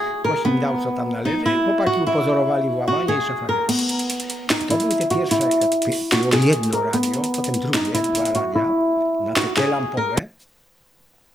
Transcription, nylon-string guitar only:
0.00 0.22 G#4 medium
0.24 0.40 A#4 medium
0.45 1.22 B3 loud
1.25 1.41 D#4 medium
1.46 1.84 E4 medium
1.86 2.03 F#4 medium
2.07 2.84 E4 loud
2.88 3.04 F#4 medium
3.08 3.46 G#4 medium
3.49 3.65 A#4 medium
3.68 4.46 B3 medium
4.50 4.66 D#4 medium
4.70 5.08 E4 medium
5.11 5.27 F#4 medium
5.31 6.08 E4 loud
6.12 6.28 F#4 medium
6.33 6.71 G#4 medium
6.73 6.89 A#4 medium
6.93 7.70 B3 loud
7.74 7.90 D#4 medium
7.94 8.32 E4 medium
8.35 8.51 F#4 medium
8.55 9.32 E4 loud
9.36 9.52 F#4 medium
9.57 9.95 G#4 medium
9.97 10.13 A#4 medium

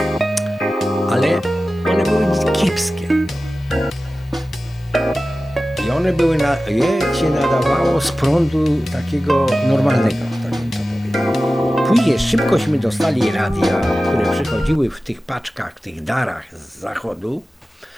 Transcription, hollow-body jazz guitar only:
0.21 1.19 D#5 medium
1.23 1.43 C5 loud
1.45 1.68 A#4 medium
1.68 1.86 G#4 medium
1.87 2.06 A#4 medium
2.08 2.47 C5 loud
2.48 2.67 A#4 loud
2.69 3.09 G#4 medium
3.10 3.22 D#4 medium
4.95 5.15 D#5 loud
5.16 5.56 E5 loud
5.56 5.76 C#5 loud
5.78 6.18 C5 loud
6.19 6.39 B4 loud
6.40 6.80 C#5 loud
6.83 7.02 F4 medium
7.03 7.42 G#4 medium
7.44 7.63 C5 medium
7.66 8.64 C#5 loud
9.30 9.49 C5 loud
9.52 9.91 D#5 loud
11.78 11.97 C5 medium
11.98 12.23 E5 loud

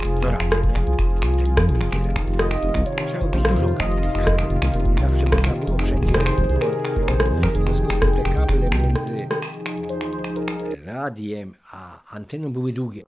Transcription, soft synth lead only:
2.39 2.88 D#5 loud
2.86 3.35 C#5 loud
3.33 3.79 C5 loud
3.80 4.70 D#5 loud
6.15 6.63 C5 loud
6.61 7.10 A#4 loud
7.08 7.43 C5 loud
7.43 7.56 A#4 medium
7.55 8.96 G#4 loud
9.89 10.11 C5 loud
10.13 10.35 C5 loud
10.36 10.75 A#4 loud

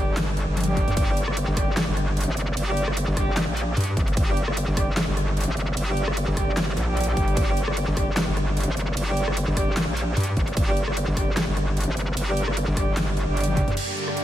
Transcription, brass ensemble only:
0.00 0.15 G3 medium
0.00 0.15 D4 medium
0.00 0.15 G4 loud
0.68 1.05 G3 medium
0.68 1.05 D4 medium
0.68 1.05 G4 loud
1.08 1.18 G3 loud
1.08 1.18 D4 medium
1.08 1.18 G4 loud
1.57 1.69 G3 medium
1.57 1.69 D4 medium
1.57 1.69 G4 medium
2.68 2.85 G3 medium
2.68 2.85 D4 medium
2.68 2.85 G4 loud
3.17 3.35 G3 medium
3.17 3.35 D4 medium
3.17 3.35 G4 loud
4.28 4.38 G3 loud
4.28 4.38 D4 medium
4.28 4.38 G4 loud
4.77 4.89 G3 medium
4.77 4.89 D4 medium
4.77 4.89 G4 loud
5.88 6.05 G3 medium
5.88 6.05 D4 medium
5.88 6.05 G4 loud
6.37 6.55 G3 medium
6.37 6.55 D4 medium
6.37 6.55 G4 loud
6.88 7.05 G3 medium
6.88 7.05 D4 medium
6.88 7.05 G4 medium
7.08 7.45 G3 medium
7.08 7.45 D4 medium
7.08 7.45 G4 loud
7.48 7.58 G3 loud
7.48 7.58 D4 medium
7.48 7.58 G4 loud
7.97 8.09 G3 medium
7.97 8.09 D4 medium
7.97 8.09 G4 loud
9.08 9.25 G3 medium
9.08 9.25 D4 medium
9.08 9.25 G4 loud
9.57 9.75 G3 loud
9.57 9.75 D4 medium
9.57 9.75 G4 loud
10.68 10.78 G3 loud
10.68 10.78 D4 medium
10.68 10.78 G4 loud
11.17 11.29 G3 medium
11.17 11.29 D4 medium
11.17 11.29 G4 loud
12.28 12.45 G3 loud
12.28 12.45 D4 medium
12.28 12.45 G4 loud
12.77 12.95 G3 loud
12.77 12.95 D4 medium
12.77 12.95 G4 loud
13.28 13.45 G3 medium
13.28 13.45 D4 medium
13.28 13.45 G4 medium
13.48 13.76 G3 medium
13.48 13.76 D4 medium
13.48 13.76 G4 loud

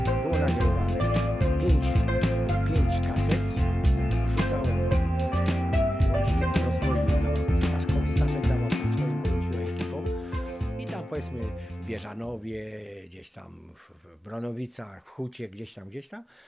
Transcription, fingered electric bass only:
0.05 0.16 A1 medium
0.32 0.54 E2 medium
0.60 0.93 F1 loud
1.01 1.33 A1 medium
1.41 1.63 D2 loud
1.68 1.90 C2 loud
1.95 2.17 A1 loud
2.22 2.43 A1 medium
2.49 2.71 G1 loud
2.76 3.08 F1 loud
3.16 3.49 G1 medium
3.57 3.78 F1 medium
3.84 4.06 C2 loud
4.09 4.37 A1 medium
4.37 4.59 G1 medium
4.64 4.86 F1 loud
4.92 5.24 E2 loud
5.33 5.73 F2 medium
5.73 5.95 G2 medium
6.00 6.29 G1 loud
6.28 6.49 E2 medium
6.56 6.77 E2 loud
6.82 7.03 D2 loud
7.08 7.41 D2 loud
7.49 7.81 E2 medium
7.89 8.11 D2 medium
8.16 8.38 D3 loud
8.44 8.66 A#2 loud
8.71 muted fingered electric bass stroke medium
8.84 8.95 A2 medium
8.98 9.20 D3 loud
9.25 10.57 F2 loud
10.61 11.04 A2 medium
11.16 11.37 E2 medium
11.42 11.63 F2 loud
11.69 12.02 F2 medium
12.24 12.45 F2 medium
12.51 12.72 C2 medium
12.78 13.00 F2 medium
13.05 13.26 F2 medium
13.31 13.53 E2 medium

